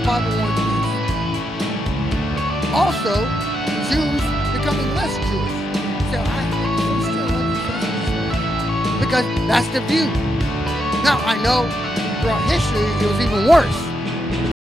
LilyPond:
<<
  \new Staff \with { instrumentName = "Lead electric guitar" } { \time 4/4 \key a \mixolydian \tempo 4 = 116 e''8. cis''8. b'4 r4. | r8 cis''16 d''8. e''8 e''8. fis''8. fis''8 | e''8. d''8. b'4 r4. | r8 b'16 cis''8. e''8 e''8. fis''8. fis''8 |
e''8. cis''8. b'4 r4. | r8 b'16 cis''8. d''8 d''8. fis''8. cis''8 | d''8 d''4 e''4 r4. | }
  \new Staff \with { instrumentName = "Distorted electric guitar" } { \time 4/4 \key a \mixolydian <a, e a cis' e'>4. <a, e a cis' e'>2~ <a, e a cis' e'>8 | <d fis a d'>4. <d fis a d'>2~ <d fis a d'>8 | <g, d g b d'>4. <g, d g b d'>2~ <g, d g b d'>8 | <a, e a cis' e'>4. <a, e a cis' e'>2~ <a, e a cis' e'>8 |
<a, e a cis' e'>4. <a, e a cis' e'>2~ <a, e a cis' e'>8 | <d fis a d'>4. <d fis a d'>2~ <d fis a d'>8 | <g, d g b d'>4. <g, d g b d'>8 <e gis b e'>4. <e gis b e'>8 | }
  \new Staff \with { instrumentName = "Overdriven electric guitar" } { \time 4/4 \key a \mixolydian <a, e a cis' e'>2~ <a, e a cis' e'>8 <a, e a cis' e'>8 <a, e a cis' e'>4 | <d a d' fis'>2~ <d a d' fis'>8 <d a d' fis'>8 <d a d' fis'>4 | <g, d g b d' g'>2~ <g, d g b d' g'>8 <g, d g b d' g'>8 <g, d g b d' g'>4 | <a, e a cis' a'>2~ <a, e a cis' a'>8 <a, e a cis' a'>8 <a, e a cis' a'>4 |
<a, e a cis' a'>2~ <a, e a cis' a'>8 <a, e a cis' a'>8 <a, e a cis' a'>4 | <d a d' fis'>2~ <d a d' fis'>8 <d a d' fis'>8 <d a d' fis'>4 | <g, d g b d' g'>2 <e, b, e b e' gis'>2 | }
  \new Staff \with { instrumentName = "Fingered electric bass" } { \clef bass \time 4/4 \key a \mixolydian a,,2 a,,8 r4 cis,8 | d,2 a,,8 r4 d,8 | g,,2 g,,8 r4 g,,8 | a,,2 e,8 r4 a,8 |
a,,2 a,,8 r4 cis,8 | d,2 a,,8 r4 a,,8 | g,,2 e,,8 r4 b,,8 | }
  \new DrumStaff \with { instrumentName = "Drums" } \drummode { \time 4/4 <hh bd>8 hh8 <hh sn tamb>8 hh8 <hh bd>8 hh8 <hh sn tamb>8 <hh bd>8 | <hh bd>8 hh8 <hh sn tamb>8 hh8 <hh bd>8 hh8 <hh sn tamb>8 <hh bd>8 | <hh bd>8 hh8 <hh sn tamb>8 <hh bd>8 <hh bd>8 hh8 <hh sn tamb>8 <hh bd>8 | <hh bd>8 hh8 <hh sn tamb>8 hh8 <hh bd>8 hh8 <hh sn tamb>8 <hh bd>8 |
<hh bd>8 hh8 <hh sn tamb>8 hh8 <hh bd>8 hh8 <hh sn tamb>8 <hh bd>8 | <hh bd>8 hh8 <hh sn tamb>8 hh8 <hh bd>8 hh8 <hh sn tamb>8 <hh bd>8 | <hh bd>8 hh8 <hh sn tamb>8 <hh bd>8 <hh bd>8 hh8 sn8 sn16 sn16 | }
>>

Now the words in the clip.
Bible warns against. Also, Jews becoming less Jewish. You say, I, it's so silly. Why did you say such a silly thing? Because that's the view. Now, I know throughout history, it was even worse.